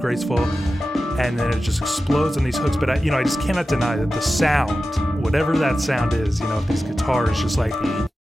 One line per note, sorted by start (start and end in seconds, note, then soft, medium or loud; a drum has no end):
0.00 0.34 D5 medium
0.08 0.35 F3 medium
0.08 0.35 G3 medium
0.08 0.35 A#3 medium
0.08 0.36 D4 loud
0.37 0.59 F1 loud
0.37 0.73 D#3 medium
0.37 0.73 G3 medium
0.37 0.73 A3 medium
0.37 0.73 D4 medium
0.37 0.53 D#4 medium
0.37 0.52 A4 medium
0.37 0.51 D5 medium
0.37 kick loud
0.37 crash loud
0.52 muted clean electric guitar stroke soft
0.52 closed hi-hat soft
0.65 0.78 F1 medium
0.65 muted clean electric guitar stroke medium
0.65 kick medium
0.65 closed hi-hat medium
0.80 0.93 D#4 medium
0.80 0.92 A4 medium
0.80 0.92 D5 medium
0.80 closed hi-hat soft
0.94 1.66 D#3 medium
0.94 1.66 G3 medium
0.94 1.66 A3 medium
0.94 1.10 D#4 medium
0.94 1.66 F4 loud
0.94 1.11 A4 medium
0.94 1.11 D5 medium
0.94 muted fingered electric bass stroke soft
0.94 snare loud
1.10 1.21 C2 medium
1.10 closed hi-hat soft
1.23 muted clean electric guitar stroke soft
1.23 snare soft
1.23 closed hi-hat medium
1.38 1.49 A1 medium
1.38 1.51 D#4 medium
1.38 1.50 A4 medium
1.38 1.50 D5 medium
1.38 closed hi-hat medium
1.52 muted clean electric guitar stroke soft
1.52 kick medium
1.52 closed hi-hat loud
1.67 1.78 A1 medium
1.67 kick loud
1.67 snare soft
1.81 1.93 D#4 medium
1.81 1.94 A4 medium
1.81 1.94 D5 medium
1.81 open hi-hat medium
1.96 2.07 F1 medium
1.96 snare soft
1.96 closed hi-hat medium
2.10 2.22 F1 medium
2.10 2.36 D#3 medium
2.10 2.36 G3 medium
2.10 2.37 A3 medium
2.10 2.37 D4 loud
2.10 2.25 D#4 medium
2.10 2.26 A4 medium
2.10 2.26 D5 medium
2.10 snare loud
2.25 closed hi-hat soft
2.38 2.50 E1 medium
2.38 muted clean electric guitar stroke soft
2.38 kick loud
2.38 closed hi-hat medium
2.53 2.96 D#3 medium
2.53 2.96 G3 medium
2.53 2.97 A3 medium
2.53 2.97 D4 medium
2.53 2.65 D#4 soft
2.53 2.65 A4 soft
2.53 2.64 D5 medium
2.53 closed hi-hat medium
2.67 2.89 F1 loud
2.67 2.88 D#4 medium
2.67 2.82 A4 medium
2.67 2.80 D5 medium
2.67 kick loud
2.67 closed hi-hat medium
2.81 muted clean electric guitar stroke soft
2.96 3.07 F1 medium
2.96 muted clean electric guitar stroke soft
2.96 kick medium
2.96 closed hi-hat medium
3.09 3.22 D#4 medium
3.09 3.22 A4 medium
3.09 3.21 D5 medium
3.09 closed hi-hat soft
3.24 3.51 D#3 medium
3.24 3.51 G3 medium
3.24 3.51 A3 medium
3.24 3.51 D4 loud
3.24 3.40 D#4 medium
3.24 3.40 A4 medium
3.24 3.41 D5 medium
3.24 muted fingered electric bass stroke soft
3.24 snare loud
3.40 3.50 C2 medium
3.40 closed hi-hat soft
3.53 muted clean electric guitar stroke soft
3.53 closed hi-hat medium
3.68 3.79 A1 medium
3.68 3.77 D#3 medium
3.68 3.77 G3 medium
3.68 3.77 A3 medium
3.68 3.77 C4 loud
3.68 3.80 D#4 medium
3.68 3.80 A4 medium
3.68 3.79 D5 medium
3.68 closed hi-hat medium
3.81 4.08 D#3 loud
3.81 4.08 G3 medium
3.81 4.08 A3 medium
3.81 4.08 D4 loud
3.81 closed hi-hat loud
3.98 4.08 A1 medium
3.98 muted clean electric guitar stroke soft
4.11 4.26 D#4 medium
4.11 4.26 A4 medium
4.11 4.25 D5 loud
4.11 open hi-hat medium
4.25 4.36 F1 medium
4.25 4.43 D#3 loud
4.25 4.43 G3 medium
4.25 4.43 A3 medium
4.25 4.43 F4 loud
4.25 muted clean electric guitar stroke soft
4.25 kick loud
4.25 snare soft
4.25 closed hi-hat medium
4.40 4.51 F1 medium
4.40 muted clean electric guitar stroke soft
4.40 snare loud
4.54 4.80 D#3 medium
4.54 4.81 G3 medium
4.54 4.81 A3 medium
4.54 4.81 D4 medium
4.54 muted clean electric guitar stroke soft
4.54 kick loud
4.68 4.80 E1 medium
4.68 4.80 D#4 medium
4.68 4.81 A4 medium
4.68 4.81 D#5 medium
4.68 closed hi-hat medium
4.83 4.95 D#4 soft
4.83 4.94 A4 medium
4.83 4.94 D5 medium
4.83 closed hi-hat medium
4.96 5.18 F1 loud
4.96 5.32 D#3 medium
4.96 5.32 G3 medium
4.96 5.32 A3 medium
4.96 5.32 D4 loud
4.96 5.12 D#4 medium
4.96 5.12 A4 medium
4.96 5.11 D5 medium
4.96 kick loud
4.96 closed hi-hat medium
5.12 muted clean electric guitar stroke soft
5.25 5.36 F1 medium
5.25 muted clean electric guitar stroke soft
5.25 kick medium
5.25 closed hi-hat medium
5.40 5.52 D#4 medium
5.40 5.52 A4 medium
5.40 5.51 D5 medium
5.40 closed hi-hat soft
5.53 6.25 D#3 medium
5.53 6.25 G3 medium
5.53 6.25 A3 medium
5.53 6.25 D4 loud
5.53 5.74 D#4 medium
5.53 5.75 A4 loud
5.53 5.75 D5 loud
5.53 muted fingered electric bass stroke soft
5.53 snare loud
5.69 5.80 C2 medium
5.69 closed hi-hat soft
5.82 muted clean electric guitar stroke soft
5.82 snare soft
5.82 closed hi-hat medium
5.97 6.08 A1 medium
5.97 6.09 D#4 soft
5.97 6.09 A4 medium
5.97 6.08 D5 medium
5.97 closed hi-hat medium
6.11 muted fingered electric bass stroke soft
6.11 kick loud
6.11 closed hi-hat loud
6.26 6.36 A1 medium
6.26 kick loud
6.26 closed hi-hat soft
6.40 6.52 D#4 medium
6.40 6.53 A4 medium
6.40 6.53 D5 medium
6.40 open hi-hat medium
6.56 6.66 F1 medium
6.56 muted clean electric guitar stroke soft
6.56 snare soft
6.56 closed hi-hat medium
6.69 6.81 F1 medium
6.69 6.95 D#3 medium
6.69 6.95 G3 medium
6.69 6.96 A3 medium
6.69 6.96 D#4 loud
6.69 muted clean electric guitar stroke soft
6.69 snare loud
6.85 muted clean electric guitar stroke soft
6.98 7.09 E1 loud
6.98 7.10 D#4 medium
6.98 7.10 A4 medium
6.98 7.11 D#5 medium
6.98 kick medium
6.98 closed hi-hat medium
7.12 7.55 D#3 medium
7.12 7.56 G3 medium
7.12 7.55 A3 medium
7.12 7.56 D4 medium
7.12 7.25 D#4 soft
7.12 7.24 A4 medium
7.12 7.24 D5 medium
7.12 closed hi-hat medium
7.26 7.47 F1 loud
7.26 7.47 D#4 medium
7.26 7.43 A4 medium
7.26 7.42 D5 loud
7.26 kick loud
7.26 closed hi-hat medium
7.42 muted clean electric guitar stroke soft
7.42 closed hi-hat soft
7.55 7.66 F1 loud
7.55 muted clean electric guitar stroke soft
7.55 kick medium
7.55 closed hi-hat medium
7.71 7.82 D#4 medium
7.71 7.81 A4 medium
7.71 7.81 D5 medium
7.71 closed hi-hat soft
7.83 8.07 D#3 medium
7.83 8.07 G3 medium
7.83 8.07 A3 medium
7.83 7.99 D#4 medium
7.83 8.07 F4 loud
7.83 8.00 A4 medium
7.83 8.00 D5 loud
7.83 muted fingered electric bass stroke soft
7.83 snare loud
7.99 8.07 C2 medium
7.99 closed hi-hat soft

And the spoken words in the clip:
graceful. And then it just explodes on these hooks. But I, you know, I just cannot deny that the sound, whatever that sound is, you know, of these guitars, just like Mhm.